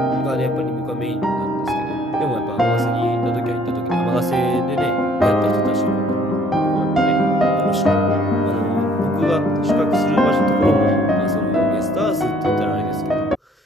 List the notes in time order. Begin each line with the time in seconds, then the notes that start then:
Already playing: C3 A#4 D#5 G5
0.08 D#4
0.32 A#4
0.53 D#4
0.99 D#4
1.22 G3 A#5
1.44 D#4
1.68 G#5
1.90 D#4
2.13 G4 G5
2.36 D#4
2.58 A#2 A#4 C5 F5
2.79 C4
3.02 F4
3.23 C4
3.44 F4
3.68 C4
3.89 F3 G#5
4.12 C4
4.32 F4 G5
4.54 C4
4.77 F4 F5
4.98 C4
5.20 G#2 G4 C5 D#5
5.43 G3
5.65 C4
5.87 G3
6.08 C4
6.31 G3
6.52 D#3 G5
6.75 G3
6.96 C4 F5
7.20 G3
7.41 C4 D#5
7.65 G3
7.85 G2 A#4 D#5
8.08 G3
8.31 A#3
8.53 G3
8.77 A#3
8.99 G3
9.22 D3 D5
9.45 G3
9.69 A#3 D#5
9.93 G3 F5
10.17 A#3 C4 C5 G5
10.40 G3
10.62 G#1 G#2 C#4 F#4 C#5
11.09 F#3 D#4 D#5
11.54 B3 E4 B4 E5
12.00 D#3
12.21 F#4 F#5
12.44 G#2 F#4 B4 F#5
13.10 D#4 D#5
13.31 A#1 A#2 C#4 F#4 C#5